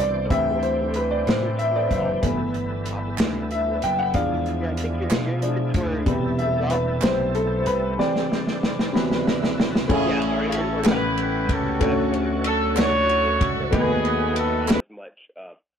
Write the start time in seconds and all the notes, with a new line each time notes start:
Already playing: B2 E3 D4 C5 D5
0.00 C2 D5
0.29 D2 E3 G3 C4 D4 G4 E5, kick, closed hi-hat
0.63 C5, closed hi-hat
0.94 B4, closed hi-hat
1.11 D5
1.26 A2 C5, snare, closed hi-hat
1.59 E5, closed hi-hat
1.76 D5
1.91 F#1 E5, kick, closed hi-hat
2.22 G1 E3 G3 A3 B3 E4 A4, kick, closed hi-hat
2.54 closed hi-hat
2.86 closed hi-hat
3.18 D2, snare, clap, closed hi-hat
3.51 E5, closed hi-hat
3.82 F#1 G5, closed hi-hat
3.99 F#5
4.13 E2 F3 G#3 D4 E4 G#4 F5, kick, closed hi-hat
4.46 closed hi-hat
4.77 closed hi-hat
5.10 B2, snare, clap, closed hi-hat
5.42 F3 G#3 D4, closed hi-hat
5.74 D2, kick, closed hi-hat
6.05 E1 C3 G3 A3 B3 E4 A4, kick, closed hi-hat
6.39 E5, closed hi-hat
6.70 B4, closed hi-hat
7.01 B1 G3 C4 B4 C5, snare, clap, closed hi-hat
7.35 A4, closed hi-hat
7.59 C5
7.66 C2 B4, closed hi-hat
7.98 E3 G3 C4 D4 A4 D5, snare
8.16 snare
8.32 snare
8.47 snare
8.63 snare
8.79 snare
8.93 D2 C3 E3 F#3 B3 E4 B4, snare
9.11 snare
9.27 E5, snare
9.44 snare
9.58 A5, snare
9.75 snare
9.88 A1 A2 A3 C#4 E4 G#4 C#5, kick, crash
9.93 G#4
10.22 G#4, ride bell
10.52 ride bell
10.57 A4
10.83 A1 A2 G3 A3 B3 C#4 G4 A4 A#4 F#5, snare, clap, ride bell
10.87 C4 E4 G4 B4
10.93 C#4 B4
11.17 B4, ride bell
11.49 C#2 C#4 F#4 A4, kick, ride bell
11.80 D2 D3 A3 C#4 F#4 C#5, kick, ride bell
11.84 F#3 A3 F#4 G#4 C#5
11.90 A4
12.14 ride bell
12.44 A4, ride bell
12.74 A3 D4 F#4 A4 C#5 F#5, clap, ride bell
12.79 F#4, snare
13.09 ride bell
13.41 C#2, kick, ride bell
13.71 D#2 D#3 F#3 A3 B3 D#4 F#4 G#4 A4 B4, kick, ride bell
13.75 D#4
13.80 B4
14.05 ride bell
14.36 A4, ride bell
14.67 A3 B3 C#4 F#4 A4 B4, snare, clap, ride bell
14.71 D#4 F#4